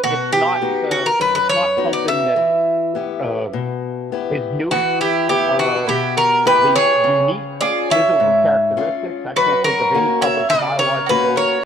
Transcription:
<<
  \new Staff \with { instrumentName = "Bouzouki" } { \time 4/4 \tempo 4 = 103 fis'8 g'4 fis'16 ais'16 b'16 b'16 cis''8. d''16 e''8~ | e''2. r4 | fis'8 g'8 g'8 fis'8 g'8 ais'8 b'8 cis''8~ | cis''8 r8 d''8 e''2 r8 |
b'8 ais'4 e''8 d''8 cis''8 b'8 cis''8 | }
  \new Staff \with { instrumentName = "Mandolin" } { \time 4/4 r1 | r1 | b8 e'8 e'8 d'8 e'8 fis'8 g'8 gis'8~ | gis'8 r8 gis'8 cis''2 r8 |
fis'8 fis'4 cis''8 ais'8 ais'8 fis'8 ais'8 | }
  \new Staff \with { instrumentName = "Steel-string acoustic guitar" } { \time 4/4 b,4 <b dis' fis'>4 fis,4 <b dis' fis'>4 | e4 <b e' g'>4 b,4 <b e' g'>4 | e4 <b e' g'>4 b,4 <b e' g'>4 | cis4 <cis' eis' gis'>4 gis,4 <cis' eis' gis'>4 |
fis,4 <ais cis' fis'>4 cis4 <ais cis' fis'>4 | }
>>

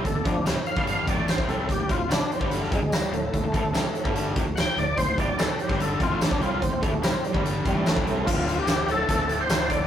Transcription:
<<
  \new Staff \with { instrumentName = "Tonewheel organ" } { \time 4/4 \key d \minor \tempo 4 = 146 a'8 <f d'>8 r8 f''4 d''8 c''8 a'8 | g'8 f'8 d'8 c'8 a8 gis8 g8 a8~ | a2~ a8 r8 <fis'' g''>8 d''8 | c''8 d''8 a'8 g'8 a'8 f'8 d'8 f'8 |
c'8 a8 c'8 g8 r8 g8 a4 | f'8. g'8. a'8. a'8 c''8. d''8 | }
  \new Staff \with { instrumentName = "Overdriven electric guitar" } { \clef bass \time 4/4 \key d \minor <d, a,>16 <d, a,>16 <d, a,>16 <d, a,>16 <c g>16 r8 <g, d g>8. <f, c>16 <a, e a>8 <d, a,>16 <c g c'>8 | <d, a,>16 <d, a,>16 <d, a,>16 <d, a,>16 <c g>16 r8 <g, d g>8. <f, c>16 <d, a,>8 r16 <d, a,>8 | <d, a,>16 <d, a,>16 <d, a,>16 <d, a,>16 <c g>16 r8 <g, d g>8. <f, c>16 <d, a,>8 r16 <d, a,>8 | <d, a,>16 <d, a,>16 <d, a,>16 <d, a,>16 <c g>16 r8 <g, d g>8. <f, c>16 <a, e a>8 <d, a,>16 <c g c'>8 |
<d, a,>16 <d, a,>16 <d, a,>16 <d, a,>16 <c g>16 r8 <g, d g>8. <f, c>16 <a, e a>8 <d, a,>16 <c g c'>8 | <d, a, d>8 <d, a, d>8 <d, a, d>8 <d, a, d>8 <d, a, d>8 <d, a, d>8 <d, a, d>8 <d, a, d>8 | }
  \new Staff \with { instrumentName = "Overdriven electric guitar" } { \clef bass \time 4/4 \key d \minor <d, a,>16 <d, a,>16 <d, a,>16 <d, a,>16 <c g>16 r8 <g, d g>8. <f, c>16 <a, e a>8 <d, a,>16 <c g c'>8 | <d, a,>16 <d, a,>16 <d, a,>16 <d, a,>16 <c g>16 r8 <g, d g>8. <f, c>16 <d, a,>8 r16 <d, a,>8 | <d, a,>16 <d, a,>16 <d, a,>16 <d, a,>16 <c g>16 r8 <g, d g>8. <f, c>16 <d, a,>8 r16 <d, a,>8 | <d, a,>16 <d, a,>16 <d, a,>16 <d, a,>16 <c g>16 r8 <g, d g>8. <f, c>16 <a, e a>8 <d, a,>16 <c g c'>8 |
<d, a,>16 <d, a,>16 <d, a,>16 <d, a,>16 <c g>16 r8 <g, d g>8. <f, c>16 <a, e a>8 <d, a,>16 <c g c'>8 | r1 | }
  \new Staff \with { instrumentName = "Fingered electric bass" } { \clef bass \time 4/4 \key d \minor d,,16 d,,16 d,,16 d,,16 c,16 r8 g,,8. f,,16 a,,8 d,,16 c,8 | d,,16 d,,16 d,,16 d,,16 c,16 r8 g,,8. f,,16 d,,8 r16 d,,8 | d,,16 d,,16 d,,16 d,,16 c,16 r8 g,,8. f,,16 d,,8 r16 d,,8 | d,,16 d,,16 d,,16 d,,16 c,16 r8 g,,8. f,,16 a,,8 d,,16 c,8 |
d,,16 d,,16 d,,16 d,,16 c,16 r8 g,,8. f,,16 a,,8 d,,16 c,8 | d,,4 d,,8 d,,8 d,,4 d,,4 | }
  \new DrumStaff \with { instrumentName = "Drums" } \drummode { \time 4/4 <hh bd>8 <hh bd>8 <hh sn tamb>8 hh16 <bd sn>16 hh8 <hh bd>8 <hh sn tamb>16 bd16 hh8 | <hh bd>8 <hh bd>8 <hh sn tamb>8 hh16 bd16 hh16 sn16 <hh bd>8 <hh sn tamb>8 hh8 | <hh bd>8 <hh bd>8 <hh sn tamb>8 hh16 bd16 hh8 <hh bd>8 <hh sn tamb>8 hh8 | <hh bd>8 <hh bd>8 <hh sn tamb>8 hh16 <bd sn>16 hh8 <hh bd>8 <hh sn tamb>16 bd16 hh8 |
<hh bd>8 <hh bd>8 <hh sn tamb>8 hh16 bd16 hh8 <hh bd>8 <hh sn tamb>16 bd16 hh8 | <cymc bd>8 hh8 <hh sn tamb>8 hh8 <hh bd>8 hh8 <hh sn tamb>8 <hh bd>8 | }
>>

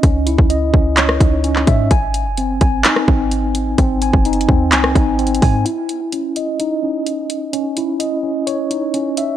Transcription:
<<
  \new Staff \with { instrumentName = "Tine electric piano" } { \time 4/4 \key cis \minor \tempo 4 = 128 <cis' dis' dis''>8 e'8 dis''8 cis'8 cis''8 dis'8 cis'8 e''8 | gis''4 bis8 gis''8 dis'8 bis4. | bis8 gis''8 dis'8 bis8 gis''8 dis'8 bis8 gis''8 | e'4 cis'8 dis''8 dis'8 cis'4. |
cis'8 e'8 dis''8 cis'8 cis''8 dis'8 cis'8 e''8 | }
  \new Staff \with { instrumentName = "808-style bass" } { \clef bass \time 4/4 \key cis \minor cis,8. cis,8. cis,4 cis,4 gis,8 | gis,,8. fis,,8. gis,,8 r8 gis,,4. | gis,,8. fis,,8. dis,8 bis,,8 gis,,4 gis,8 | r1 |
r1 | }
  \new DrumStaff \with { instrumentName = "Drums" } \drummode { \time 4/4 <hh bd>8 hh16 bd16 hh8 bd8 <hc hh>16 ss16 <hh bd>8 hh16 hc16 <hh bd>8 | <hh bd>8 hh8 hh8 <hh bd>8 <hc hh>16 ss16 bd8 hh8 hh8 | <hh bd>8 hh16 bd16 \tuplet 3/2 { hh16 hh16 hh16 bd16 r16 r16 } <hc hh>16 ss16 <hh bd>8 \tuplet 3/2 { hh16 hh16 hh16 <hho bd>16 r16 r16 } | hh8 hh8 hh8 hh8 hh4 hh8 hh8 |
hh8 hh8 hh4 hh8 hh8 hh8 hh8 | }
>>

